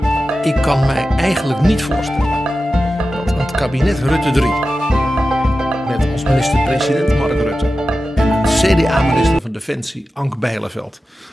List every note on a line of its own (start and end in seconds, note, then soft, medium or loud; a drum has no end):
0.00 0.54 D3 medium
0.00 0.16 A4 soft
0.00 0.15 D5 medium
0.00 0.15 F5 medium
0.00 0.28 A5 loud
0.00 bombo low medium
0.16 0.29 A4 medium
0.16 0.29 D5 medium
0.16 0.29 F5 medium
0.29 0.43 A4 medium
0.29 0.43 D5 medium
0.29 0.80 E5 medium
0.29 0.42 F5 medium
0.29 bombo rim medium
0.43 0.57 D5 soft
0.43 0.56 F5 soft
0.56 1.63 C3 medium
0.56 0.71 E4 medium
0.56 0.70 G4 medium
0.56 0.70 C5 medium
0.56 0.70 E5 medium
0.56 0.69 G5 medium
0.56 bombo low medium
0.71 0.82 E4 soft
0.71 0.83 C5 soft
0.71 0.84 G5 soft
0.83 0.96 E4 medium
0.83 0.96 C5 medium
0.83 0.96 E5 medium
0.83 0.96 G5 medium
0.83 bombo rim soft
0.83 bombo low soft
0.97 1.10 E4 medium
0.97 1.11 G4 medium
0.97 1.10 C5 medium
0.97 1.09 E5 medium
0.97 1.10 G5 medium
1.10 1.22 E4 medium
1.10 1.22 C5 medium
1.10 1.23 E5 medium
1.10 1.21 G5 medium
1.10 bombo low medium
1.23 1.35 E4 medium
1.23 1.38 G4 medium
1.23 1.36 C5 medium
1.23 1.35 E5 medium
1.23 1.36 G5 medium
1.36 1.51 E4 medium
1.36 1.51 C5 medium
1.36 1.51 E5 medium
1.36 1.50 G5 medium
1.36 bombo rim medium
1.51 1.64 E4 soft
1.51 1.64 C5 soft
1.51 1.65 G5 medium
1.64 2.71 D3 medium
1.64 1.78 A4 medium
1.64 1.77 D5 medium
1.64 1.76 F5 medium
1.64 bombo low medium
1.77 1.92 D5 soft
1.77 1.91 F5 soft
1.91 2.06 A4 medium
1.91 2.06 D5 medium
1.91 2.08 F5 medium
1.91 2.05 F5 medium
1.91 bombo rim soft
1.91 bombo low soft
2.06 2.19 A4 medium
2.06 2.19 D5 medium
2.06 2.20 F5 medium
2.06 2.23 G5 medium
2.19 2.32 A4 medium
2.19 2.32 D5 medium
2.19 2.32 F5 medium
2.19 2.26 C6 medium
2.19 bombo low medium
2.25 2.48 A5 medium
2.33 2.45 A4 soft
2.33 2.46 D5 medium
2.33 2.46 F5 medium
2.46 2.60 A4 medium
2.46 2.60 D5 medium
2.46 2.58 F5 medium
2.46 2.98 F5 medium
2.46 bombo rim medium
2.60 2.72 D5 soft
2.60 2.73 F5 medium
2.73 3.79 F3 medium
2.73 2.87 A4 medium
2.73 2.86 C5 medium
2.73 2.85 F5 medium
2.73 bombo low medium
2.86 2.98 C5 soft
2.86 2.99 F5 soft
2.98 3.13 A4 medium
2.98 3.12 C5 medium
2.98 3.11 F5 medium
2.98 bombo rim soft
2.98 bombo low soft
3.12 3.24 A4 medium
3.12 3.26 C5 medium
3.12 3.27 F5 medium
3.26 3.40 A4 soft
3.26 3.39 C5 medium
3.26 3.39 F5 medium
3.26 bombo low medium
3.40 3.51 A4 medium
3.40 3.53 C5 medium
3.40 3.53 F5 medium
3.52 3.68 A4 medium
3.52 3.66 C5 medium
3.52 3.65 F5 medium
3.52 bombo rim soft
3.52 bombo low soft
3.67 3.82 C5 soft
3.67 3.80 F5 medium
3.79 4.88 D3 medium
3.79 3.95 A4 medium
3.79 3.94 D5 medium
3.79 3.93 F5 medium
3.79 bombo low medium
3.94 4.08 D5 soft
3.94 4.08 F5 soft
4.08 4.22 A4 medium
4.08 4.21 D5 soft
4.08 4.21 F5 medium
4.08 4.23 F5 medium
4.08 4.23 A5 medium
4.08 bombo rim soft
4.08 bombo low soft
4.22 4.36 A4 soft
4.22 4.37 D5 medium
4.22 4.36 F5 medium
4.22 4.29 F5 medium
4.22 4.31 A5 medium
4.36 4.51 A4 soft
4.36 4.50 D5 medium
4.36 4.49 F5 medium
4.36 4.64 F5 medium
4.36 4.64 C6 medium
4.36 bombo low medium
4.50 4.63 A4 medium
4.50 4.64 D5 medium
4.50 4.64 F5 medium
4.63 4.78 A4 medium
4.63 4.78 D5 medium
4.63 4.78 F5 medium
4.63 4.77 A5 medium
4.63 4.78 D6 medium
4.63 bombo rim medium
4.79 4.91 D5 soft
4.79 4.90 F5 medium
4.79 4.91 A5 medium
4.79 4.92 D6 medium
4.90 5.97 C3 medium
4.90 5.05 E4 medium
4.90 5.05 G4 medium
4.90 5.05 C5 medium
4.90 5.05 E5 medium
4.90 5.03 G5 medium
4.90 5.70 C6 medium
4.90 bombo low medium
4.96 5.71 G5 medium
5.05 5.17 E4 soft
5.05 5.17 C5 soft
5.05 5.18 G5 soft
5.17 5.30 E4 medium
5.17 5.30 C5 soft
5.17 5.30 E5 medium
5.17 5.30 G5 medium
5.17 bombo rim soft
5.17 bombo low medium
5.31 5.43 E4 medium
5.31 5.45 G4 medium
5.31 5.43 C5 medium
5.31 5.43 E5 medium
5.31 5.44 G5 medium
5.44 5.59 E4 medium
5.44 5.58 C5 medium
5.44 5.58 E5 medium
5.44 5.58 G5 medium
5.44 bombo low medium
5.59 5.72 E4 medium
5.59 5.73 G4 medium
5.59 5.72 C5 medium
5.59 5.71 E5 medium
5.59 5.73 G5 medium
5.72 5.87 E4 medium
5.72 5.86 C5 medium
5.72 5.86 E5 medium
5.72 5.85 G5 medium
5.72 bombo rim medium
5.87 5.99 E4 soft
5.87 6.00 C5 medium
5.87 6.00 G5 medium
5.99 7.05 D3 medium
5.99 6.13 A4 medium
5.99 6.14 D5 medium
5.99 6.12 F5 medium
5.99 bombo low medium
6.13 6.26 D5 soft
6.13 6.26 F5 soft
6.26 6.40 A4 medium
6.26 6.42 C5 medium
6.26 6.40 D5 medium
6.26 6.39 F5 medium
6.26 6.41 F5 medium
6.26 bombo rim soft
6.26 bombo low medium
6.40 6.52 A4 medium
6.40 6.56 D5 medium
6.40 6.53 D5 medium
6.40 6.54 F5 medium
6.40 6.55 G5 medium
6.53 6.67 A4 medium
6.53 6.67 D5 medium
6.53 6.69 F5 medium
6.53 6.67 F5 medium
6.53 6.67 A5 loud
6.53 bombo low medium
6.66 6.80 A4 medium
6.66 6.79 C5 medium
6.66 6.81 D5 medium
6.66 6.79 F5 medium
6.66 6.81 F5 medium
6.79 7.84 A4 medium
6.79 6.95 A4 medium
6.79 7.85 D5 medium
6.79 6.95 D5 medium
6.79 6.94 F5 medium
6.79 bombo rim medium
6.95 7.10 D5 soft
6.95 7.09 F5 soft
7.08 8.13 D3 medium
7.08 7.23 A4 medium
7.08 7.23 D5 medium
7.08 7.22 F5 medium
7.08 bombo low medium
7.23 7.36 D5 soft
7.23 7.36 F5 medium
7.35 7.49 A4 soft
7.35 7.50 D5 medium
7.35 7.50 F5 medium
7.35 bombo low soft
7.52 7.63 A4 medium
7.52 7.64 D5 medium
7.52 7.64 F5 medium
7.62 7.77 A4 medium
7.62 7.77 D5 medium
7.62 7.77 F5 medium
7.62 bombo low medium
7.78 7.90 A4 medium
7.78 7.90 D5 medium
7.78 7.90 F5 medium
7.89 8.04 A4 medium
7.89 8.04 D5 medium
7.89 bombo rim medium
7.89 bombo low soft
7.93 8.03 F5 medium
8.04 8.18 D5 soft
8.04 8.17 F5 medium
8.17 8.69 A2 medium
8.17 8.43 C#4 medium
8.17 8.31 E4 medium
8.17 8.31 A4 medium
8.17 8.31 C#5 medium
8.17 8.42 E5 medium
8.17 8.31 E5 medium
8.17 8.30 A5 medium
8.17 bombo low medium
8.31 8.43 E4 soft
8.31 8.44 A4 soft
8.31 8.44 A5 soft
8.44 8.87 C#4 soft
8.44 9.01 C#4 medium
8.44 8.58 E4 medium
8.44 8.88 E4 soft
8.44 8.88 A4 medium
8.44 8.58 A4 medium
8.44 8.57 E5 medium
8.44 9.02 E5 medium
8.44 8.57 A5 medium
8.44 bombo rim soft
8.44 bombo low soft
8.57 8.71 E4 soft
8.57 8.72 A4 soft
8.57 8.71 A5 medium
8.57 bombo low medium
8.70 9.22 E2 medium
8.70 8.85 E4 medium
8.70 8.85 A4 medium
8.70 8.85 E5 soft
8.70 8.84 A5 medium
8.70 bombo low medium
8.85 8.99 E4 soft
8.85 8.99 A4 soft
8.85 8.98 A5 medium
8.97 9.39 C#4 soft
8.97 9.16 C#4 medium
8.97 9.39 E4 soft
8.97 9.11 E4 medium
8.97 9.39 A4 medium
8.97 9.11 A4 medium
8.97 9.12 C#5 medium
8.97 9.12 E5 medium
8.97 9.15 G5 medium
8.97 bombo rim medium
8.97 bombo low medium
9.01 9.11 A5 medium
9.12 9.25 E4 medium
9.12 9.39 E4 medium
9.12 9.24 A4 medium
9.12 9.24 C#5 medium
9.12 9.24 E5 medium
9.12 9.25 A5 medium
9.12 9.39 A5 medium
9.24 9.39 E2 medium
9.24 9.38 E4 medium
9.24 9.38 A4 medium
9.24 9.38 C#5 medium
9.24 9.39 E5 medium
9.24 9.37 A5 medium
9.24 bombo low medium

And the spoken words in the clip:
Ik kan mij eigenlijk niet voorstellen dat een kabinet Rutte 3 met als minister-president Mark Rutte en een CDA-minister van Defensie Ank Bijleveld